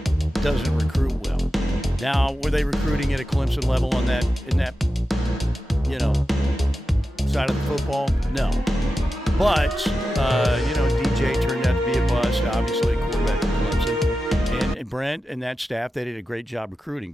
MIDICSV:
0, 0, Header, 1, 7, 480
1, 0, Start_track
1, 0, Key_signature, -5, "minor"
1, 0, Tempo, 594059
1, 766, Time_signature, 4, 2, 24, 8
1, 11917, End_track
2, 0, Start_track
2, 0, Title_t, "Soft synth lead"
2, 0, Program_c, 0, 80
2, 7728, Note_on_c, 0, 75, 104
2, 8209, Note_on_c, 0, 73, 91
2, 8221, Note_off_c, 0, 75, 0
2, 8449, Note_on_c, 0, 70, 108
2, 8461, Note_off_c, 0, 73, 0
2, 9403, Note_off_c, 0, 70, 0
2, 9408, Note_on_c, 0, 70, 103
2, 9855, Note_off_c, 0, 70, 0
2, 9889, Note_on_c, 0, 72, 91
2, 9997, Note_off_c, 0, 72, 0
2, 10129, Note_on_c, 0, 70, 103
2, 10609, Note_on_c, 0, 68, 88
2, 10621, Note_off_c, 0, 70, 0
2, 10848, Note_on_c, 0, 70, 92
2, 10860, Note_off_c, 0, 68, 0
2, 11083, Note_off_c, 0, 70, 0
2, 11088, Note_on_c, 0, 70, 102
2, 11568, Note_on_c, 0, 75, 111
2, 11580, Note_off_c, 0, 70, 0
2, 11917, Note_off_c, 0, 75, 0
2, 11917, End_track
3, 0, Start_track
3, 0, Title_t, "String machine"
3, 0, Program_c, 1, 50
3, 8448, Note_on_c, 1, 70, 100
3, 9375, Note_off_c, 1, 70, 0
3, 9408, Note_on_c, 1, 70, 95
3, 9855, Note_off_c, 1, 70, 0
3, 9887, Note_on_c, 1, 72, 92
3, 9995, Note_off_c, 1, 72, 0
3, 10127, Note_on_c, 1, 70, 101
3, 10574, Note_off_c, 1, 70, 0
3, 10608, Note_on_c, 1, 68, 88
3, 10830, Note_off_c, 1, 68, 0
3, 10848, Note_on_c, 1, 70, 96
3, 11070, Note_off_c, 1, 70, 0
3, 11089, Note_on_c, 1, 70, 97
3, 11535, Note_off_c, 1, 70, 0
3, 11569, Note_on_c, 1, 75, 104
3, 11917, Note_off_c, 1, 75, 0
3, 11917, End_track
4, 0, Start_track
4, 0, Title_t, "Supersaw synth"
4, 0, Program_c, 2, 81
4, 8447, Note_on_c, 2, 58, 79
4, 8447, Note_on_c, 2, 61, 70
4, 8447, Note_on_c, 2, 65, 87
4, 10347, Note_off_c, 2, 58, 0
4, 10347, Note_off_c, 2, 61, 0
4, 10347, Note_off_c, 2, 65, 0
4, 10366, Note_on_c, 2, 51, 78
4, 10366, Note_on_c, 2, 63, 69
4, 10366, Note_on_c, 2, 65, 68
4, 10366, Note_on_c, 2, 70, 82
4, 11917, Note_off_c, 2, 51, 0
4, 11917, Note_off_c, 2, 63, 0
4, 11917, Note_off_c, 2, 65, 0
4, 11917, Note_off_c, 2, 70, 0
4, 11917, End_track
5, 0, Start_track
5, 0, Title_t, "Detuned saw bass"
5, 0, Program_c, 3, 39
5, 46, Note_on_c, 3, 39, 90
5, 226, Note_off_c, 3, 39, 0
5, 286, Note_on_c, 3, 27, 81
5, 465, Note_off_c, 3, 27, 0
5, 525, Note_on_c, 3, 39, 86
5, 705, Note_off_c, 3, 39, 0
5, 766, Note_on_c, 3, 29, 99
5, 946, Note_off_c, 3, 29, 0
5, 1006, Note_on_c, 3, 29, 99
5, 1185, Note_off_c, 3, 29, 0
5, 1246, Note_on_c, 3, 29, 97
5, 1425, Note_off_c, 3, 29, 0
5, 1486, Note_on_c, 3, 29, 107
5, 1576, Note_off_c, 3, 29, 0
5, 1726, Note_on_c, 3, 36, 81
5, 1816, Note_off_c, 3, 36, 0
5, 1965, Note_on_c, 3, 29, 95
5, 2145, Note_off_c, 3, 29, 0
5, 2205, Note_on_c, 3, 29, 86
5, 2385, Note_off_c, 3, 29, 0
5, 2445, Note_on_c, 3, 29, 78
5, 2535, Note_off_c, 3, 29, 0
5, 2686, Note_on_c, 3, 34, 101
5, 2865, Note_off_c, 3, 34, 0
5, 2925, Note_on_c, 3, 34, 98
5, 3105, Note_off_c, 3, 34, 0
5, 3165, Note_on_c, 3, 34, 90
5, 3345, Note_off_c, 3, 34, 0
5, 3406, Note_on_c, 3, 34, 109
5, 3496, Note_off_c, 3, 34, 0
5, 3645, Note_on_c, 3, 41, 81
5, 3735, Note_off_c, 3, 41, 0
5, 3885, Note_on_c, 3, 34, 93
5, 4065, Note_off_c, 3, 34, 0
5, 4125, Note_on_c, 3, 34, 85
5, 4305, Note_off_c, 3, 34, 0
5, 4365, Note_on_c, 3, 34, 80
5, 4455, Note_off_c, 3, 34, 0
5, 4605, Note_on_c, 3, 37, 102
5, 4785, Note_off_c, 3, 37, 0
5, 4846, Note_on_c, 3, 37, 98
5, 5026, Note_off_c, 3, 37, 0
5, 5086, Note_on_c, 3, 37, 92
5, 5266, Note_off_c, 3, 37, 0
5, 5326, Note_on_c, 3, 37, 110
5, 5416, Note_off_c, 3, 37, 0
5, 5566, Note_on_c, 3, 32, 85
5, 5656, Note_off_c, 3, 32, 0
5, 5806, Note_on_c, 3, 37, 97
5, 5986, Note_off_c, 3, 37, 0
5, 6046, Note_on_c, 3, 37, 86
5, 6225, Note_off_c, 3, 37, 0
5, 6286, Note_on_c, 3, 37, 83
5, 6376, Note_off_c, 3, 37, 0
5, 6526, Note_on_c, 3, 27, 101
5, 6705, Note_off_c, 3, 27, 0
5, 6766, Note_on_c, 3, 27, 101
5, 6945, Note_off_c, 3, 27, 0
5, 7006, Note_on_c, 3, 27, 96
5, 7185, Note_off_c, 3, 27, 0
5, 7246, Note_on_c, 3, 27, 111
5, 7336, Note_off_c, 3, 27, 0
5, 7486, Note_on_c, 3, 27, 93
5, 7666, Note_off_c, 3, 27, 0
5, 7726, Note_on_c, 3, 27, 92
5, 7816, Note_off_c, 3, 27, 0
5, 7966, Note_on_c, 3, 27, 86
5, 8056, Note_off_c, 3, 27, 0
5, 8206, Note_on_c, 3, 27, 92
5, 8296, Note_off_c, 3, 27, 0
5, 8446, Note_on_c, 3, 34, 105
5, 8626, Note_off_c, 3, 34, 0
5, 8686, Note_on_c, 3, 34, 101
5, 8866, Note_off_c, 3, 34, 0
5, 8925, Note_on_c, 3, 34, 94
5, 9105, Note_off_c, 3, 34, 0
5, 9165, Note_on_c, 3, 34, 105
5, 9255, Note_off_c, 3, 34, 0
5, 9406, Note_on_c, 3, 41, 85
5, 9496, Note_off_c, 3, 41, 0
5, 9646, Note_on_c, 3, 34, 97
5, 9825, Note_off_c, 3, 34, 0
5, 9886, Note_on_c, 3, 34, 85
5, 10065, Note_off_c, 3, 34, 0
5, 10126, Note_on_c, 3, 34, 83
5, 10216, Note_off_c, 3, 34, 0
5, 10366, Note_on_c, 3, 27, 97
5, 10545, Note_off_c, 3, 27, 0
5, 10606, Note_on_c, 3, 27, 102
5, 10785, Note_off_c, 3, 27, 0
5, 10846, Note_on_c, 3, 27, 97
5, 11026, Note_off_c, 3, 27, 0
5, 11086, Note_on_c, 3, 27, 112
5, 11176, Note_off_c, 3, 27, 0
5, 11326, Note_on_c, 3, 34, 82
5, 11416, Note_off_c, 3, 34, 0
5, 11566, Note_on_c, 3, 27, 96
5, 11745, Note_off_c, 3, 27, 0
5, 11806, Note_on_c, 3, 27, 82
5, 11917, Note_off_c, 3, 27, 0
5, 11917, End_track
6, 0, Start_track
6, 0, Title_t, "Riser"
6, 0, Program_c, 4, 103
6, 4606, Note_on_c, 4, 60, 70
6, 8446, Note_off_c, 4, 60, 0
6, 11917, End_track
7, 0, Start_track
7, 0, Title_t, "Drums"
7, 46, Note_on_c, 9, 36, 107
7, 46, Note_on_c, 9, 42, 89
7, 127, Note_off_c, 9, 36, 0
7, 127, Note_off_c, 9, 42, 0
7, 166, Note_on_c, 9, 42, 53
7, 247, Note_off_c, 9, 42, 0
7, 287, Note_on_c, 9, 38, 127
7, 287, Note_on_c, 9, 42, 53
7, 367, Note_off_c, 9, 38, 0
7, 367, Note_off_c, 9, 42, 0
7, 406, Note_on_c, 9, 42, 26
7, 487, Note_off_c, 9, 42, 0
7, 526, Note_on_c, 9, 42, 89
7, 607, Note_off_c, 9, 42, 0
7, 646, Note_on_c, 9, 42, 53
7, 727, Note_off_c, 9, 42, 0
7, 766, Note_on_c, 9, 36, 120
7, 766, Note_on_c, 9, 42, 49
7, 847, Note_off_c, 9, 36, 0
7, 847, Note_off_c, 9, 42, 0
7, 886, Note_on_c, 9, 42, 26
7, 967, Note_off_c, 9, 42, 0
7, 1005, Note_on_c, 9, 42, 84
7, 1086, Note_off_c, 9, 42, 0
7, 1125, Note_on_c, 9, 42, 49
7, 1206, Note_off_c, 9, 42, 0
7, 1245, Note_on_c, 9, 38, 110
7, 1245, Note_on_c, 9, 42, 46
7, 1326, Note_off_c, 9, 38, 0
7, 1326, Note_off_c, 9, 42, 0
7, 1366, Note_on_c, 9, 42, 26
7, 1446, Note_off_c, 9, 42, 0
7, 1485, Note_on_c, 9, 42, 89
7, 1566, Note_off_c, 9, 42, 0
7, 1605, Note_on_c, 9, 42, 52
7, 1686, Note_off_c, 9, 42, 0
7, 1726, Note_on_c, 9, 36, 121
7, 1726, Note_on_c, 9, 42, 48
7, 1807, Note_off_c, 9, 36, 0
7, 1807, Note_off_c, 9, 42, 0
7, 1846, Note_on_c, 9, 42, 24
7, 1926, Note_off_c, 9, 42, 0
7, 1965, Note_on_c, 9, 42, 85
7, 2046, Note_off_c, 9, 42, 0
7, 2086, Note_on_c, 9, 42, 49
7, 2166, Note_off_c, 9, 42, 0
7, 2206, Note_on_c, 9, 38, 127
7, 2206, Note_on_c, 9, 42, 51
7, 2286, Note_off_c, 9, 38, 0
7, 2286, Note_off_c, 9, 42, 0
7, 2325, Note_on_c, 9, 42, 25
7, 2406, Note_off_c, 9, 42, 0
7, 2445, Note_on_c, 9, 42, 91
7, 2526, Note_off_c, 9, 42, 0
7, 2565, Note_on_c, 9, 42, 51
7, 2646, Note_off_c, 9, 42, 0
7, 2686, Note_on_c, 9, 36, 122
7, 2686, Note_on_c, 9, 42, 47
7, 2767, Note_off_c, 9, 36, 0
7, 2767, Note_off_c, 9, 42, 0
7, 2806, Note_on_c, 9, 42, 24
7, 2886, Note_off_c, 9, 42, 0
7, 2925, Note_on_c, 9, 42, 88
7, 3006, Note_off_c, 9, 42, 0
7, 3045, Note_on_c, 9, 42, 50
7, 3126, Note_off_c, 9, 42, 0
7, 3166, Note_on_c, 9, 38, 106
7, 3166, Note_on_c, 9, 42, 46
7, 3247, Note_off_c, 9, 38, 0
7, 3247, Note_off_c, 9, 42, 0
7, 3285, Note_on_c, 9, 42, 25
7, 3366, Note_off_c, 9, 42, 0
7, 3405, Note_on_c, 9, 42, 92
7, 3406, Note_on_c, 9, 36, 59
7, 3486, Note_off_c, 9, 36, 0
7, 3486, Note_off_c, 9, 42, 0
7, 3526, Note_on_c, 9, 42, 52
7, 3607, Note_off_c, 9, 42, 0
7, 3646, Note_on_c, 9, 36, 117
7, 3646, Note_on_c, 9, 42, 49
7, 3726, Note_off_c, 9, 36, 0
7, 3727, Note_off_c, 9, 42, 0
7, 3766, Note_on_c, 9, 42, 24
7, 3846, Note_off_c, 9, 42, 0
7, 3886, Note_on_c, 9, 36, 103
7, 3886, Note_on_c, 9, 42, 86
7, 3966, Note_off_c, 9, 36, 0
7, 3966, Note_off_c, 9, 42, 0
7, 4006, Note_on_c, 9, 42, 47
7, 4086, Note_off_c, 9, 42, 0
7, 4126, Note_on_c, 9, 38, 119
7, 4126, Note_on_c, 9, 42, 51
7, 4207, Note_off_c, 9, 38, 0
7, 4207, Note_off_c, 9, 42, 0
7, 4246, Note_on_c, 9, 42, 25
7, 4326, Note_off_c, 9, 42, 0
7, 4365, Note_on_c, 9, 42, 91
7, 4446, Note_off_c, 9, 42, 0
7, 4486, Note_on_c, 9, 42, 50
7, 4566, Note_off_c, 9, 42, 0
7, 4605, Note_on_c, 9, 36, 111
7, 4606, Note_on_c, 9, 42, 48
7, 4686, Note_off_c, 9, 36, 0
7, 4686, Note_off_c, 9, 42, 0
7, 4726, Note_on_c, 9, 42, 25
7, 4807, Note_off_c, 9, 42, 0
7, 4845, Note_on_c, 9, 42, 87
7, 4926, Note_off_c, 9, 42, 0
7, 4966, Note_on_c, 9, 42, 49
7, 5046, Note_off_c, 9, 42, 0
7, 5086, Note_on_c, 9, 38, 104
7, 5086, Note_on_c, 9, 42, 49
7, 5167, Note_off_c, 9, 38, 0
7, 5167, Note_off_c, 9, 42, 0
7, 5206, Note_on_c, 9, 42, 25
7, 5287, Note_off_c, 9, 42, 0
7, 5326, Note_on_c, 9, 42, 90
7, 5407, Note_off_c, 9, 42, 0
7, 5446, Note_on_c, 9, 42, 55
7, 5527, Note_off_c, 9, 42, 0
7, 5566, Note_on_c, 9, 36, 116
7, 5566, Note_on_c, 9, 42, 49
7, 5646, Note_off_c, 9, 36, 0
7, 5647, Note_off_c, 9, 42, 0
7, 5687, Note_on_c, 9, 42, 25
7, 5767, Note_off_c, 9, 42, 0
7, 5806, Note_on_c, 9, 42, 90
7, 5887, Note_off_c, 9, 42, 0
7, 5926, Note_on_c, 9, 42, 52
7, 6007, Note_off_c, 9, 42, 0
7, 6046, Note_on_c, 9, 38, 116
7, 6046, Note_on_c, 9, 42, 53
7, 6127, Note_off_c, 9, 38, 0
7, 6127, Note_off_c, 9, 42, 0
7, 6166, Note_on_c, 9, 42, 26
7, 6247, Note_off_c, 9, 42, 0
7, 6286, Note_on_c, 9, 42, 89
7, 6366, Note_off_c, 9, 42, 0
7, 6406, Note_on_c, 9, 42, 53
7, 6487, Note_off_c, 9, 42, 0
7, 6526, Note_on_c, 9, 36, 121
7, 6526, Note_on_c, 9, 42, 51
7, 6607, Note_off_c, 9, 36, 0
7, 6607, Note_off_c, 9, 42, 0
7, 6646, Note_on_c, 9, 42, 27
7, 6727, Note_off_c, 9, 42, 0
7, 6766, Note_on_c, 9, 42, 90
7, 6847, Note_off_c, 9, 42, 0
7, 6886, Note_on_c, 9, 42, 51
7, 6967, Note_off_c, 9, 42, 0
7, 7006, Note_on_c, 9, 38, 108
7, 7006, Note_on_c, 9, 42, 52
7, 7087, Note_off_c, 9, 38, 0
7, 7087, Note_off_c, 9, 42, 0
7, 7126, Note_on_c, 9, 42, 28
7, 7207, Note_off_c, 9, 42, 0
7, 7246, Note_on_c, 9, 36, 59
7, 7246, Note_on_c, 9, 42, 95
7, 7326, Note_off_c, 9, 42, 0
7, 7327, Note_off_c, 9, 36, 0
7, 7366, Note_on_c, 9, 42, 55
7, 7447, Note_off_c, 9, 42, 0
7, 7486, Note_on_c, 9, 36, 119
7, 7486, Note_on_c, 9, 38, 58
7, 7486, Note_on_c, 9, 42, 54
7, 7567, Note_off_c, 9, 36, 0
7, 7567, Note_off_c, 9, 38, 0
7, 7567, Note_off_c, 9, 42, 0
7, 7606, Note_on_c, 9, 42, 26
7, 7687, Note_off_c, 9, 42, 0
7, 7726, Note_on_c, 9, 36, 96
7, 7726, Note_on_c, 9, 42, 94
7, 7807, Note_off_c, 9, 36, 0
7, 7807, Note_off_c, 9, 42, 0
7, 7846, Note_on_c, 9, 42, 50
7, 7927, Note_off_c, 9, 42, 0
7, 7966, Note_on_c, 9, 38, 114
7, 7966, Note_on_c, 9, 42, 55
7, 8047, Note_off_c, 9, 38, 0
7, 8047, Note_off_c, 9, 42, 0
7, 8086, Note_on_c, 9, 42, 28
7, 8167, Note_off_c, 9, 42, 0
7, 8206, Note_on_c, 9, 36, 60
7, 8206, Note_on_c, 9, 42, 91
7, 8206, Note_on_c, 9, 48, 59
7, 8286, Note_off_c, 9, 42, 0
7, 8286, Note_off_c, 9, 48, 0
7, 8287, Note_off_c, 9, 36, 0
7, 8326, Note_on_c, 9, 42, 56
7, 8326, Note_on_c, 9, 47, 74
7, 8407, Note_off_c, 9, 42, 0
7, 8407, Note_off_c, 9, 47, 0
7, 8445, Note_on_c, 9, 42, 99
7, 8445, Note_on_c, 9, 49, 101
7, 8446, Note_on_c, 9, 36, 125
7, 8526, Note_off_c, 9, 42, 0
7, 8526, Note_off_c, 9, 49, 0
7, 8527, Note_off_c, 9, 36, 0
7, 8686, Note_on_c, 9, 42, 69
7, 8766, Note_off_c, 9, 42, 0
7, 8806, Note_on_c, 9, 42, 68
7, 8886, Note_off_c, 9, 42, 0
7, 8925, Note_on_c, 9, 38, 113
7, 8925, Note_on_c, 9, 42, 92
7, 9006, Note_off_c, 9, 38, 0
7, 9006, Note_off_c, 9, 42, 0
7, 9166, Note_on_c, 9, 42, 73
7, 9247, Note_off_c, 9, 42, 0
7, 9286, Note_on_c, 9, 42, 71
7, 9367, Note_off_c, 9, 42, 0
7, 9406, Note_on_c, 9, 36, 124
7, 9406, Note_on_c, 9, 42, 96
7, 9487, Note_off_c, 9, 36, 0
7, 9487, Note_off_c, 9, 42, 0
7, 9646, Note_on_c, 9, 42, 73
7, 9727, Note_off_c, 9, 42, 0
7, 9765, Note_on_c, 9, 42, 68
7, 9846, Note_off_c, 9, 42, 0
7, 9885, Note_on_c, 9, 38, 122
7, 9885, Note_on_c, 9, 42, 99
7, 9966, Note_off_c, 9, 38, 0
7, 9966, Note_off_c, 9, 42, 0
7, 10126, Note_on_c, 9, 42, 69
7, 10206, Note_off_c, 9, 42, 0
7, 10245, Note_on_c, 9, 42, 74
7, 10326, Note_off_c, 9, 42, 0
7, 10365, Note_on_c, 9, 42, 95
7, 10366, Note_on_c, 9, 36, 127
7, 10446, Note_off_c, 9, 42, 0
7, 10447, Note_off_c, 9, 36, 0
7, 10605, Note_on_c, 9, 42, 65
7, 10686, Note_off_c, 9, 42, 0
7, 10726, Note_on_c, 9, 42, 66
7, 10806, Note_off_c, 9, 42, 0
7, 10846, Note_on_c, 9, 38, 119
7, 10846, Note_on_c, 9, 42, 87
7, 10926, Note_off_c, 9, 38, 0
7, 10926, Note_off_c, 9, 42, 0
7, 11086, Note_on_c, 9, 36, 66
7, 11086, Note_on_c, 9, 42, 72
7, 11167, Note_off_c, 9, 36, 0
7, 11167, Note_off_c, 9, 42, 0
7, 11206, Note_on_c, 9, 42, 72
7, 11287, Note_off_c, 9, 42, 0
7, 11326, Note_on_c, 9, 36, 126
7, 11326, Note_on_c, 9, 42, 95
7, 11407, Note_off_c, 9, 36, 0
7, 11407, Note_off_c, 9, 42, 0
7, 11566, Note_on_c, 9, 36, 112
7, 11566, Note_on_c, 9, 38, 65
7, 11566, Note_on_c, 9, 42, 69
7, 11647, Note_off_c, 9, 36, 0
7, 11647, Note_off_c, 9, 38, 0
7, 11647, Note_off_c, 9, 42, 0
7, 11686, Note_on_c, 9, 42, 67
7, 11767, Note_off_c, 9, 42, 0
7, 11806, Note_on_c, 9, 38, 127
7, 11806, Note_on_c, 9, 42, 102
7, 11887, Note_off_c, 9, 38, 0
7, 11887, Note_off_c, 9, 42, 0
7, 11917, End_track
0, 0, End_of_file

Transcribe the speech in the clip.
doesn't recruit well. Now, were they recruiting at a Clemson level on that in that you know, side of the football? No. But, uh, you know, DJ turned out to be a bust, obviously, at quarterback for Clemson. And, and Brent and that staff, they did a great job recruiting.